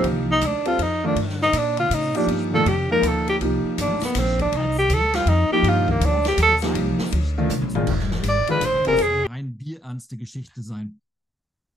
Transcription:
0.00 0.40 C2 medium
0.00 0.39 F3 medium
0.00 0.39 A#3 medium
0.00 0.40 D#4 medium
0.00 0.39 G4 medium
0.00 ride medium
0.32 0.48 D#4 loud
0.41 0.78 D2 medium
0.41 hi-hat pedal medium
0.41 ride medium
0.46 0.67 D4 medium
0.65 0.78 G3 medium
0.65 0.78 C4 medium
0.65 0.78 F4 medium
0.65 0.84 F4 medium
0.65 0.78 A4 medium
0.65 ride soft
0.79 1.15 F2 medium
0.79 ride medium
0.83 1.05 D#4 medium
1.04 1.16 D#3 medium
1.04 1.16 A3 medium
1.04 1.16 D4 medium
1.04 1.18 D4 medium
1.04 1.16 F4 medium
1.16 1.53 G2 medium
1.16 ride medium
1.29 snare soft
1.42 1.59 D#4 loud
1.42 snare soft
1.53 1.90 A#2 medium
1.53 hi-hat pedal medium
1.53 ride medium
1.57 1.79 D4 medium
1.77 1.96 F4 medium
1.77 ride soft
1.91 2.27 A2 medium
1.91 2.16 D#4 medium
1.91 hi-hat pedal medium
1.91 ride medium
2.15 2.63 F3 medium
2.15 2.64 A#3 medium
2.15 2.29 D4 medium
2.15 2.64 D#4 medium
2.15 2.64 G4 medium
2.15 ride soft
2.27 2.64 G2 medium
2.27 ride medium
2.53 2.65 D#3 medium
2.53 2.65 A3 medium
2.53 2.65 D4 medium
2.53 2.66 F4 medium
2.53 2.70 A4 loud
2.65 3.02 F2 medium
2.65 2.91 G4 medium
2.65 ride medium
2.91 3.39 F3 medium
2.91 3.39 A#3 medium
2.91 3.39 D#4 medium
2.91 3.39 F4 medium
2.91 3.09 A#4 loud
3.03 3.39 D2 medium
3.03 hi-hat pedal medium
3.03 ride medium
3.07 3.29 A4 medium
3.28 3.37 G4 medium
3.28 ride soft
3.41 3.63 C2 medium
3.41 4.45 F3 medium
3.41 4.45 A#3 medium
3.41 4.45 D#4 medium
3.41 4.45 G4 medium
3.41 ride medium
3.64 muted upright bass stroke soft
3.78 4.00 G1 medium
3.78 4.02 D4 medium
3.78 hi-hat pedal medium
3.78 ride medium
4.01 4.21 B3 medium
4.01 muted upright bass stroke soft
4.01 snare medium
4.01 ride medium
4.15 4.51 A#1 medium
4.15 snare soft
4.15 hi-hat pedal medium
4.15 ride medium
4.19 4.41 C4 medium
4.39 4.58 D4 medium
4.39 kick medium
4.39 ride soft
4.52 4.88 C2 medium
4.52 ride medium
4.56 4.78 D#4 medium
4.78 4.95 G4 loud
4.90 5.25 D2 medium
4.90 hi-hat pedal medium
4.90 ride medium
4.94 5.16 A4 loud
5.14 5.31 F4 medium
5.14 snare medium
5.14 ride soft
5.26 5.48 F2 loud
5.26 5.52 D#4 medium
5.26 ride medium
5.50 6.00 F3 medium
5.50 6.00 A#3 medium
5.50 6.00 D#4 medium
5.50 5.70 G4 loud
5.50 6.00 G4 medium
5.50 muted upright bass stroke soft
5.63 6.00 G2 medium
5.63 ride medium
5.68 5.90 F4 medium
5.88 6.07 A#3 medium
5.88 kick medium
6.00 6.37 D2 medium
6.00 hi-hat pedal medium
6.00 ride medium
6.05 6.27 D4 medium
6.25 6.39 G4 medium
6.25 snare medium
6.25 ride medium
6.37 6.74 D#2 loud
6.37 hi-hat pedal medium
6.37 ride medium
6.42 6.55 A4 loud
6.62 7.10 F3 medium
6.62 7.10 A#3 medium
6.62 7.10 D#4 medium
6.62 7.10 G4 medium
6.62 snare medium
6.62 ride medium
6.74 6.97 C2 medium
6.74 ride medium
6.99 muted upright bass stroke soft
6.99 snare medium
7.12 7.49 D2 medium
7.12 ride medium
7.38 7.49 D#3 medium
7.38 7.49 A3 medium
7.38 7.49 D4 medium
7.38 7.50 F4 medium
7.50 7.61 C2 medium
7.50 hi-hat pedal medium
7.50 high tom medium
7.61 7.73 A#1 medium
7.61 high tom medium
7.74 7.86 G1 medium
7.74 7.87 D#3 medium
7.74 7.87 G#3 medium
7.74 7.87 D4 medium
7.74 7.87 F4 medium
7.74 floor tom medium
7.87 8.23 F1 medium
7.87 kick medium
7.87 crash medium
7.99 snare soft
8.11 snare soft
8.23 8.46 G#1 medium
8.23 hi-hat pedal medium
8.23 ride medium
8.28 8.49 D5 medium
8.47 8.61 D#3 medium
8.47 8.61 G#3 medium
8.47 8.61 D4 medium
8.47 8.61 F4 medium
8.47 8.67 B4 medium
8.47 muted upright bass stroke soft
8.47 ride soft
8.61 8.73 A#1 medium
8.61 hi-hat pedal medium
8.61 ride medium
8.65 8.87 C5 loud
8.73 8.85 G#1 medium
8.85 8.97 F1 medium
8.85 8.98 G3 medium
8.85 8.98 C4 medium
8.85 8.98 F4 medium
8.85 8.98 G#4 medium
8.85 9.04 A#4 loud
8.85 ride soft
8.98 9.27 F2 medium
8.98 ride medium
9.02 9.26 G#4 medium

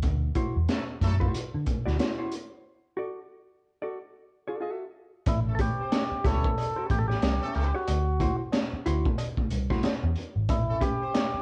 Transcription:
0.02 0.29 D2 loud
0.02 kick loud
0.02 closed hi-hat medium
0.35 0.56 E4 medium
0.35 0.57 F#4 medium
0.35 0.57 C5 medium
0.35 kick medium
0.35 closed hi-hat medium
0.56 0.66 E2 medium
0.69 0.81 F#3 medium
0.69 0.81 A3 medium
0.69 0.81 E4 medium
0.69 0.81 A4 medium
0.69 snare loud
0.69 closed hi-hat medium
1.01 1.27 F#2 medium
1.01 1.14 F#3 loud
1.01 1.14 A3 loud
1.01 1.14 E4 loud
1.01 1.14 A4 loud
1.01 kick medium
1.01 snare soft
1.01 closed hi-hat medium
1.20 1.39 E4 medium
1.20 1.38 F#4 medium
1.20 1.38 C5 medium
1.20 kick medium
1.34 muted picked electric bass stroke soft
1.34 closed hi-hat medium
1.54 1.64 D3 loud
1.66 kick medium
1.66 closed hi-hat medium
1.86 1.97 D2 medium
1.86 1.98 E4 medium
1.86 1.99 F#4 medium
1.86 2.00 D5 medium
1.86 snare soft
1.99 2.16 E4 medium
1.99 2.16 F#4 medium
1.99 2.16 C5 medium
1.99 snare loud
1.99 closed hi-hat medium
2.19 2.34 E4 medium
2.19 2.33 F#4 medium
2.19 2.33 C5 medium
2.32 closed hi-hat medium
2.97 3.18 F#4 medium
2.97 3.18 A4 medium
2.97 3.19 D5 medium
3.82 3.97 F#4 medium
3.82 3.97 A4 medium
3.82 3.97 D5 medium
4.47 4.59 F#4 medium
4.47 4.60 A4 medium
4.47 4.62 D5 medium
4.60 4.83 F#4 medium
4.60 4.84 A4 loud
4.60 4.84 E5 medium
5.26 5.67 A1 loud
5.26 5.40 E4 medium
5.26 kick loud
5.26 closed hi-hat medium
5.26 cowbell medium
5.47 5.55 E3 medium
5.47 5.55 A3 medium
5.47 5.54 C#4 medium
5.47 5.55 A4 medium
5.55 5.60 A4 medium
5.55 kick medium
5.55 closed hi-hat medium
5.59 5.80 G4 medium
5.59 6.27 G4 loud
5.59 5.80 B4 medium
5.59 5.80 C#5 medium
5.79 5.89 C4 medium
5.79 5.89 G4 medium
5.79 5.89 C5 medium
5.91 6.03 G3 medium
5.91 6.03 C#4 medium
5.91 6.03 E4 medium
5.91 6.03 C#5 medium
5.91 snare loud
5.91 closed hi-hat medium
5.91 cowbell medium
6.12 muted picked electric bass stroke soft
6.24 6.40 C#2 loud
6.24 6.50 G3 loud
6.24 6.50 C#4 loud
6.24 6.50 E4 loud
6.24 6.45 G4 medium
6.24 6.87 A4 loud
6.24 6.45 B4 medium
6.24 6.50 C#5 loud
6.24 6.46 E5 loud
6.24 kick medium
6.24 snare soft
6.24 closed hi-hat medium
6.45 kick loud
6.58 closed hi-hat medium
6.58 cowbell medium
6.76 6.87 E3 medium
6.76 6.87 A3 medium
6.76 6.87 C#4 medium
6.76 6.95 G4 medium
6.76 6.87 A4 medium
6.76 6.94 B4 medium
6.76 6.94 C#5 medium
6.89 7.15 A1 medium
6.89 7.01 E3 medium
6.89 7.02 G3 medium
6.89 7.01 C#4 medium
6.89 7.02 G4 medium
6.89 6.99 G4 loud
6.89 kick medium
6.89 closed hi-hat medium
6.99 7.07 A4 medium
7.08 7.55 G4 loud
7.08 7.21 G4 medium
7.08 7.21 B4 medium
7.08 7.20 C#5 medium
7.08 snare soft
7.22 7.38 C2 loud
7.22 snare loud
7.22 closed hi-hat medium
7.22 cowbell medium
7.41 7.68 E3 loud
7.41 7.68 A3 loud
7.41 7.68 C#4 loud
7.41 7.68 A4 loud
7.55 7.71 C#2 loud
7.55 7.76 G4 medium
7.55 closed hi-hat medium
7.75 8.36 F#4 loud
7.75 7.89 G4 medium
7.75 7.89 B4 medium
7.75 7.89 C#5 loud
7.88 8.29 D2 loud
7.88 closed hi-hat loud
7.88 cowbell medium
8.20 8.41 E4 medium
8.20 8.41 F#4 medium
8.20 8.41 C5 medium
8.20 kick medium
8.20 closed hi-hat medium
8.52 snare loud
8.52 closed hi-hat medium
8.52 cowbell medium
8.73 muted picked electric bass stroke medium
8.86 9.02 D2 medium
8.86 9.06 E4 loud
8.86 9.07 F#4 loud
8.86 9.07 C5 medium
8.86 closed hi-hat medium
9.05 kick loud
9.18 closed hi-hat medium
9.18 cowbell medium
9.37 kick medium
9.50 9.77 C2 medium
9.50 closed hi-hat medium
9.70 9.86 E4 medium
9.70 9.85 F#4 medium
9.70 9.85 C5 medium
9.70 kick medium
9.70 snare soft
9.83 muted picked electric bass stroke medium
9.83 snare loud
9.83 closed hi-hat medium
9.83 cowbell medium
10.04 10.14 E2 loud
10.16 closed hi-hat medium
10.36 10.49 G#1 medium
10.49 10.90 A1 loud
10.49 10.83 E4 medium
10.49 kick loud
10.49 closed hi-hat medium
10.49 cowbell medium
10.69 10.77 E3 medium
10.69 10.77 A3 medium
10.69 10.76 C#4 medium
10.69 10.77 A4 medium
10.81 11.02 C#4 medium
10.81 11.02 G4 medium
10.81 11.42 G4 loud
10.81 11.02 B4 medium
10.81 kick medium
10.81 closed hi-hat medium
11.01 11.12 C4 medium
11.01 11.12 G4 medium
11.01 11.12 C5 loud
11.14 11.26 G3 medium
11.14 11.26 C#4 medium
11.14 11.26 E4 medium
11.14 11.26 C#5 medium
11.14 snare loud
11.14 closed hi-hat loud
11.14 cowbell medium
11.34 muted picked electric bass stroke soft

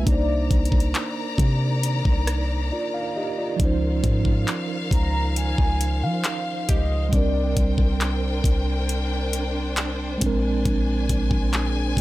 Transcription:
0.03 0.49 C2 loud
0.03 3.54 A#3 medium
0.03 3.55 D4 medium
0.03 kick loud
0.03 closed hi-hat medium
0.07 7.09 D#3 medium
0.07 3.57 D#4 medium
0.07 3.56 D5 medium
0.07 0.92 D5 medium
0.07 3.56 A#5 medium
0.12 2.70 C5 medium
0.51 0.93 C2 loud
0.51 kick medium
0.51 closed hi-hat medium
0.65 closed hi-hat medium
0.72 kick loud
0.80 closed hi-hat medium
0.95 clap loud
0.95 closed hi-hat medium
1.38 2.02 C3 loud
1.38 kick loud
1.38 closed hi-hat medium
1.83 closed hi-hat medium
2.05 2.71 C2 loud
2.05 kick medium
2.27 cross-stick loud
2.27 closed hi-hat medium
2.72 2.93 F4 medium
2.72 2.93 D5 medium
2.94 3.15 F5 medium
3.16 3.37 G4 medium
3.16 3.37 D#5 medium
3.38 3.80 F4 medium
3.38 3.80 D5 medium
3.56 4.02 C#2 loud
3.56 7.07 F3 medium
3.56 7.08 C#4 medium
3.56 12.01 C5 medium
3.56 7.09 F5 medium
3.56 kick loud
3.56 closed hi-hat medium
3.62 7.10 D#4 medium
3.62 7.11 C5 medium
4.04 4.46 G#2 loud
4.04 kick medium
4.04 closed hi-hat medium
4.25 kick medium
4.48 clap loud
4.48 closed hi-hat medium
4.91 5.55 C#2 loud
4.91 5.34 A#5 loud
4.91 kick loud
4.91 closed hi-hat medium
5.36 6.05 G#5 loud
5.36 closed hi-hat medium
5.58 6.04 C#2 loud
5.58 kick medium
5.81 closed hi-hat medium
6.03 6.23 F3 medium
6.03 6.69 F5 loud
6.24 clap loud
6.24 closed hi-hat medium
6.69 7.11 C#2 loud
6.69 7.53 G4 medium
6.69 7.15 D#5 medium
6.69 kick medium
6.69 closed hi-hat medium
7.09 7.55 C2 loud
7.09 10.16 G3 medium
7.09 10.17 C4 medium
7.09 12.01 D4 medium
7.09 10.18 A#4 medium
7.09 10.18 G5 medium
7.09 kick loud
7.09 closed hi-hat medium
7.14 10.18 D4 medium
7.14 10.20 A#4 medium
7.14 8.01 D5 medium
7.57 8.41 C2 loud
7.57 kick medium
7.57 closed hi-hat medium
7.78 kick medium
8.01 clap loud
8.01 closed hi-hat medium
8.44 10.17 C2 medium
8.44 kick loud
8.44 closed hi-hat medium
8.89 closed hi-hat medium
9.33 closed hi-hat medium
9.77 clap loud
9.77 closed hi-hat medium
10.18 12.01 G#3 medium
10.18 12.01 C4 medium
10.18 12.01 G#5 loud
10.18 closed hi-hat medium
10.22 10.64 A#1 loud
10.22 12.01 D4 medium
10.22 kick loud
10.26 12.01 A#4 medium
10.65 11.08 A#1 loud
10.65 kick loud
10.65 closed hi-hat medium
11.09 11.30 A#1 loud
11.09 kick loud
11.09 closed hi-hat medium
11.31 11.95 A#1 loud
11.31 kick loud
11.54 12.01 G#4 medium
11.54 clap loud
11.54 closed hi-hat medium
11.97 12.01 A#1 loud
11.97 kick loud

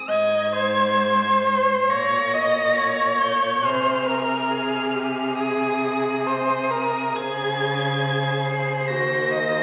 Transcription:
0.00 0.11 D#6 medium
0.09 1.84 G#2 medium
0.09 1.84 C5 medium
0.09 0.52 D#5 loud
0.09 1.48 G#6 loud
0.55 1.91 C5 medium
1.46 1.91 C7 loud
1.88 3.61 A#2 medium
1.88 3.60 C#5 medium
1.88 2.36 C#5 medium
1.88 3.21 A#6 loud
2.34 2.77 D#5 medium
2.77 3.66 C#5 medium
3.21 3.66 G6 medium
3.64 7.18 C3 medium
3.64 7.13 G#4 medium
3.64 4.09 C5 medium
3.64 5.37 F6 loud
4.08 4.52 A#4 medium
4.50 4.97 G#4 medium
4.95 5.41 G4 medium
5.37 5.82 G#4 medium
5.37 6.23 D#6 loud
5.83 6.28 G#4 medium
6.24 6.72 C5 medium
6.24 7.17 D#6 medium
6.71 7.17 A#4 medium
7.16 8.91 C#3 medium
7.16 8.91 G#4 medium
7.16 9.62 C5 medium
7.16 8.47 G#6 loud
8.45 8.89 C7 loud
8.87 9.62 D#2 medium
8.87 9.33 F#4 medium
8.87 9.62 A#6 loud
9.31 9.62 D#5 medium

